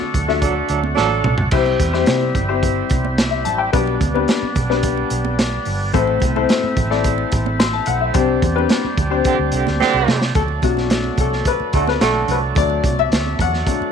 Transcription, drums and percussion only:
0.01 high conga soft
0.14 kick medium
0.14 closed hi-hat medium
0.14 low conga medium
0.29 snare soft
0.42 kick medium
0.42 closed hi-hat medium
0.42 muted conga soft
0.68 closed hi-hat medium
0.84 high conga medium
0.97 snare medium
0.97 muted conga soft
1.24 mid tom medium
1.24 low conga medium
1.38 floor tom medium
1.51 kick loud
1.51 crash medium
1.51 muted conga soft
1.51 low conga medium
1.66 muted conga soft
1.80 kick medium
1.80 closed hi-hat medium
1.80 high conga medium
1.93 snare soft
1.93 high conga medium
2.06 snare loud
2.06 closed hi-hat medium
2.23 high conga soft
2.35 kick medium
2.35 closed hi-hat medium
2.35 low conga medium
2.63 kick medium
2.63 closed hi-hat medium
2.63 muted conga soft
2.89 kick medium
2.89 closed hi-hat medium
3.05 high conga medium
3.18 snare loud
3.18 closed hi-hat medium
3.32 muted conga soft
3.45 closed hi-hat medium
3.45 low conga medium
3.73 kick loud
3.73 closed hi-hat medium
3.73 low conga medium
3.87 muted conga soft
4.01 kick medium
4.01 closed hi-hat medium
4.01 high conga medium
4.16 high conga medium
4.28 snare loud
4.28 closed hi-hat medium
4.28 muted conga soft
4.42 high conga soft
4.55 kick medium
4.55 closed hi-hat medium
4.55 low conga medium
4.70 snare soft
4.83 kick medium
4.83 closed hi-hat medium
4.83 muted conga soft
4.97 muted conga soft
5.10 closed hi-hat medium
5.25 high conga medium
5.39 snare loud
5.39 closed hi-hat medium
5.52 muted conga soft
5.65 open hi-hat medium
5.65 low conga medium
5.93 kick loud
5.93 closed hi-hat medium
5.93 muted conga soft
5.93 low conga medium
6.07 muted conga soft
6.20 kick medium
6.20 closed hi-hat medium
6.20 high conga medium
6.36 high conga medium
6.49 snare loud
6.49 closed hi-hat medium
6.49 muted conga soft
6.64 high conga soft
6.77 kick medium
6.77 closed hi-hat medium
6.77 low conga medium
6.91 snare soft
7.04 kick medium
7.04 closed hi-hat medium
7.18 muted conga soft
7.32 kick medium
7.32 closed hi-hat medium
7.46 high conga medium
7.60 snare loud
7.60 closed hi-hat medium
7.73 muted conga soft
7.86 closed hi-hat medium
7.86 low conga medium
8.14 kick loud
8.14 closed hi-hat medium
8.14 muted conga soft
8.14 low conga medium
8.42 kick medium
8.42 closed hi-hat medium
8.42 high conga medium
8.58 high conga medium
8.69 snare loud
8.69 closed hi-hat medium
8.86 high conga soft
8.98 kick medium
8.98 closed hi-hat medium
8.98 low conga medium
9.24 kick medium
9.24 closed hi-hat medium
9.52 closed hi-hat medium
9.67 snare soft
9.67 high conga medium
9.80 snare medium
9.80 muted conga soft
9.94 muted conga soft
10.08 snare loud
10.08 low conga medium
10.22 snare medium
10.35 kick loud
10.35 closed hi-hat medium
10.35 low conga medium
10.48 muted conga soft
10.62 kick medium
10.62 closed hi-hat medium
10.62 high conga medium
10.77 snare soft
10.77 high conga medium
10.90 snare loud
10.90 closed hi-hat medium
11.04 muted conga soft
11.04 high conga soft
11.17 kick medium
11.17 closed hi-hat medium
11.17 low conga medium
11.33 snare soft
11.45 kick medium
11.45 closed hi-hat medium
11.60 muted conga soft
11.73 kick medium
11.73 closed hi-hat medium
11.87 snare soft
11.87 high conga medium
12.01 snare loud
12.01 closed hi-hat medium
12.01 muted conga soft
12.28 closed hi-hat medium
12.28 low conga medium
12.55 kick loud
12.55 closed hi-hat medium
12.55 muted conga soft
12.55 low conga medium
12.70 muted conga soft
12.83 kick medium
12.83 closed hi-hat medium
12.83 high conga medium
12.99 high conga medium
13.12 snare loud
13.12 closed hi-hat medium
13.26 muted conga soft
13.26 high conga soft
13.39 kick medium
13.39 closed hi-hat medium
13.39 low conga medium
13.54 snare soft
13.67 kick medium
13.67 closed hi-hat medium
13.67 muted conga soft
13.82 muted conga soft

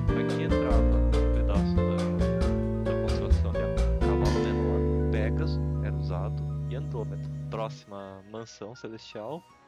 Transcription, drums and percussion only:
0.08 closed hi-hat soft
0.29 cross-stick soft
0.29 closed hi-hat soft
0.49 kick soft
0.49 closed hi-hat soft
0.70 kick medium
0.70 closed hi-hat soft
0.92 closed hi-hat soft
1.13 cross-stick soft
1.13 closed hi-hat soft
1.34 closed hi-hat soft
1.55 kick soft
1.55 closed hi-hat soft
1.76 closed hi-hat soft
1.98 cross-stick medium
1.98 closed hi-hat soft
2.19 kick medium
2.19 closed hi-hat soft
2.41 kick medium
2.41 cross-stick medium
2.41 closed hi-hat soft
2.63 closed hi-hat soft
2.85 closed hi-hat soft
3.08 kick soft
3.08 cross-stick medium
3.08 closed hi-hat soft
3.31 kick medium
3.31 closed hi-hat soft
3.54 closed hi-hat soft
3.77 cross-stick soft
3.77 closed hi-hat soft
4.01 kick soft
4.01 closed hi-hat soft
4.25 kick medium
4.25 crash medium

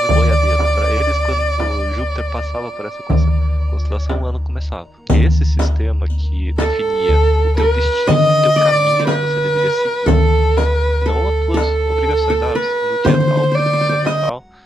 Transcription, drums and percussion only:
0.09 frame drum medium
0.09 darbuka dum medium
0.35 darbuka ka soft
0.59 darbuka tek medium
0.59 frame drum medium
1.10 darbuka ka soft
1.60 darbuka tek medium
1.60 frame drum medium
2.60 darbuka ka soft
3.10 darbuka dum medium
3.10 frame drum medium
3.60 darbuka ka soft
3.85 darbuka ka soft
4.10 darbuka tek medium
4.10 frame drum medium
4.60 darbuka ka soft
4.85 darbuka ka soft
5.10 riq medium
5.10 darbuka dum medium
5.10 frame drum medium
5.59 riq medium
5.59 darbuka tek medium
5.59 frame drum medium
6.10 riq soft
6.10 darbuka ka soft
6.59 riq medium
6.59 darbuka tek medium
6.59 frame drum medium
8.08 riq medium
8.08 darbuka dum medium
8.08 frame drum medium
8.84 riq soft
9.08 riq medium
9.08 darbuka tek medium
9.08 frame drum medium
9.34 riq soft
9.58 riq soft
9.58 darbuka ka soft
10.07 riq medium
10.07 darbuka dum medium
10.07 frame drum medium
10.57 riq soft
10.57 darbuka tek medium
10.57 frame drum medium
11.07 darbuka ka soft
11.57 riq soft
11.57 darbuka tek medium
11.57 frame drum medium
13.06 riq medium
13.06 frame drum medium
13.06 darbuka dum medium
13.82 riq soft
14.06 riq soft
14.06 darbuka tek medium
14.06 frame drum medium

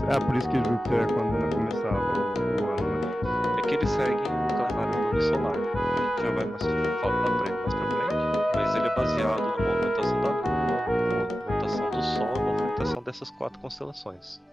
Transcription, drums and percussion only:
0.10 davul high soft
0.21 davul high medium
0.41 davul high medium
0.65 davul high medium
0.85 davul high medium
0.85 davul low medium
1.09 davul high medium
1.19 davul high soft
1.29 davul low medium
1.41 davul high soft
1.52 davul high medium
1.62 davul high soft
1.71 davul high medium
1.81 davul high soft
1.91 davul low medium
2.03 davul high soft
2.15 davul high medium
2.36 davul high medium
2.58 davul high medium
2.78 davul high medium
2.78 davul low medium
3.03 davul high medium
3.13 davul high soft
3.22 davul low medium
3.34 davul high soft
3.44 davul high medium
3.54 davul high soft
3.64 davul high medium
3.74 davul high soft
3.83 davul low loud
3.95 davul high soft
4.06 davul high medium
4.25 davul high medium
4.49 davul high medium
4.70 davul high medium
4.70 davul low medium
4.93 davul high medium
5.02 davul high soft
5.12 davul low medium
5.24 davul high soft
5.35 davul high medium
5.44 davul high soft
5.54 davul high medium
5.64 davul high soft
5.74 davul low medium
5.86 davul high soft
5.97 davul high medium
6.17 davul high medium
6.29 davul high soft
6.41 davul high medium
6.61 davul high medium
6.61 davul low medium
6.72 davul high soft
6.84 davul high medium
7.04 davul low medium
7.27 davul high medium
7.37 davul high soft
7.46 davul high medium
7.67 davul low medium
7.79 davul high soft
7.91 davul high medium
8.11 davul high medium
8.34 davul high medium
8.54 davul high medium
8.54 davul low medium
8.77 davul high medium
8.88 davul high soft
8.97 davul low medium
9.09 davul high soft
9.19 davul high medium
9.29 davul high soft
9.38 davul high medium
9.49 davul high soft
9.59 davul low medium
9.71 davul high soft
9.82 davul high medium
10.03 davul high medium
10.25 davul high medium
10.46 davul high medium
10.46 davul low medium
10.69 davul high medium
10.79 davul high soft
10.88 davul low medium
10.99 davul high soft
11.11 davul high soft
11.20 davul high soft
11.30 davul high medium
11.41 davul high soft
11.50 davul low medium
11.61 davul high soft
11.73 davul high soft
11.93 davul high medium
12.16 davul high medium
12.35 davul high medium
12.35 davul low medium
12.59 davul high medium
12.69 davul high soft
12.78 davul low medium
12.90 davul high soft

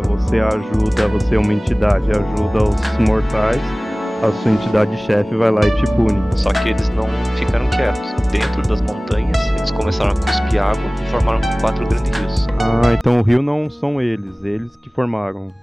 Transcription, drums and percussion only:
0.04 kick loud
0.04 closed hi-hat medium
0.28 closed hi-hat medium
0.51 closed hi-hat medium
0.74 kick loud
0.74 closed hi-hat soft
0.80 closed hi-hat medium
0.86 closed hi-hat medium
0.92 closed hi-hat medium
0.97 clap loud
0.97 closed hi-hat medium
1.20 kick loud
1.20 closed hi-hat medium
1.44 closed hi-hat medium
1.67 kick loud
1.67 closed hi-hat medium
1.90 kick loud
1.90 closed hi-hat medium
2.14 closed hi-hat medium
2.37 closed hi-hat medium
2.60 kick loud
2.60 closed hi-hat soft
2.66 closed hi-hat medium
2.72 closed hi-hat medium
2.78 closed hi-hat medium
2.83 clap loud
2.83 closed hi-hat medium
3.06 kick loud
3.06 closed hi-hat medium
3.30 closed hi-hat medium
3.53 closed hi-hat medium
5.62 kick loud
5.62 closed hi-hat medium
5.86 closed hi-hat medium
6.09 closed hi-hat medium
6.32 kick loud
6.32 closed hi-hat soft
6.38 closed hi-hat medium
6.44 closed hi-hat medium
6.49 closed hi-hat medium
6.55 clap loud
6.55 closed hi-hat medium
6.78 kick loud
6.78 closed hi-hat medium
7.02 closed hi-hat medium
7.25 closed hi-hat medium
7.48 kick loud
7.48 closed hi-hat medium
7.72 closed hi-hat medium
7.95 closed hi-hat medium
8.18 kick loud
8.18 closed hi-hat soft
8.24 closed hi-hat medium
8.30 closed hi-hat medium
8.35 closed hi-hat medium
8.41 clap loud
8.41 closed hi-hat medium
8.64 kick loud
8.64 closed hi-hat medium
8.88 closed hi-hat medium
9.11 kick loud
9.11 closed hi-hat medium
9.34 kick loud
9.34 closed hi-hat medium
9.58 closed hi-hat medium
9.81 closed hi-hat medium
10.04 kick loud
10.04 closed hi-hat soft
10.10 closed hi-hat medium
10.16 closed hi-hat medium
10.22 closed hi-hat medium
10.28 clap loud
10.28 closed hi-hat medium
10.51 kick loud
10.51 closed hi-hat medium
10.74 closed hi-hat medium
10.97 closed hi-hat medium
11.20 kick loud
11.20 closed hi-hat medium
11.44 closed hi-hat medium
11.52 closed hi-hat medium
11.60 closed hi-hat medium
11.67 closed hi-hat medium
11.90 kick loud
11.90 closed hi-hat soft
11.90 open hi-hat medium
11.98 closed hi-hat medium
12.06 closed hi-hat medium
12.14 clap loud
12.14 closed hi-hat medium
12.37 kick loud
12.37 closed hi-hat medium
12.49 cross-stick medium
12.60 closed hi-hat medium
12.83 kick loud
12.83 closed hi-hat medium

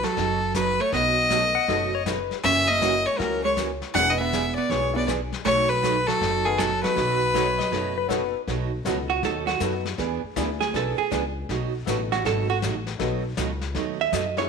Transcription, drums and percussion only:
0.03 snare soft
0.17 brush sweep medium
0.17 kick soft
0.17 snare soft
0.54 kick soft
0.54 snare medium
0.54 hi-hat pedal medium
0.92 brush sweep soft
0.92 kick soft
0.92 snare soft
1.30 kick soft
1.30 snare medium
1.30 hi-hat pedal medium
1.68 brush sweep soft
1.68 kick soft
1.68 snare soft
2.06 kick soft
2.06 snare medium
2.06 hi-hat pedal medium
2.31 snare soft
2.44 brush sweep medium
2.44 kick soft
2.44 snare medium
2.82 kick soft
2.82 snare medium
2.82 hi-hat pedal medium
3.19 brush sweep medium
3.19 kick soft
3.19 snare soft
3.57 kick soft
3.57 snare medium
3.57 hi-hat pedal soft
3.82 snare soft
3.95 brush sweep soft
3.95 kick soft
3.95 snare soft
4.32 kick soft
4.32 snare medium
4.32 hi-hat pedal medium
4.70 brush sweep soft
4.70 kick soft
4.70 snare soft
5.08 kick soft
5.08 snare medium
5.08 hi-hat pedal medium
5.32 snare soft
5.45 brush sweep soft
5.45 kick soft
5.45 snare soft
5.83 kick soft
5.83 snare medium
5.83 hi-hat pedal medium
6.08 snare soft
6.21 brush sweep medium
6.21 kick soft
6.21 snare soft
6.59 kick soft
6.59 snare medium
6.59 hi-hat pedal medium
6.84 snare soft
6.97 brush sweep medium
6.97 kick soft
6.97 snare medium
7.34 kick soft
7.34 snare medium
7.34 hi-hat pedal medium
7.60 snare soft
7.72 brush sweep soft
7.72 kick soft
7.72 snare soft
8.10 kick soft
8.10 snare medium
8.10 hi-hat pedal medium
8.48 brush sweep medium
8.48 kick soft
8.48 snare soft
8.85 kick soft
8.85 snare medium
8.85 hi-hat pedal medium
9.23 brush sweep medium
9.23 kick soft
9.23 snare soft
9.48 snare medium
9.60 kick soft
9.60 snare medium
9.60 hi-hat pedal medium
9.85 snare soft
9.98 brush sweep soft
9.98 kick soft
9.98 snare soft
10.36 kick soft
10.36 snare medium
10.36 hi-hat pedal medium
10.61 snare soft
10.74 brush sweep soft
10.74 kick soft
10.74 snare soft
11.12 kick soft
11.12 snare medium
11.12 hi-hat pedal medium
11.49 brush sweep medium
11.49 kick soft
11.49 snare medium
11.87 kick soft
11.87 snare medium
11.87 hi-hat pedal medium
12.12 snare soft
12.25 brush sweep medium
12.25 kick soft
12.25 snare medium
12.62 kick soft
12.62 snare medium
12.62 hi-hat pedal medium
12.87 snare soft
12.99 brush sweep medium
12.99 kick soft
12.99 snare soft
13.37 kick soft
13.37 snare medium
13.37 hi-hat pedal medium
13.61 snare soft
13.75 brush sweep soft
13.75 kick soft
13.75 snare soft
14.12 kick soft
14.12 snare medium
14.12 hi-hat pedal medium
14.37 snare soft

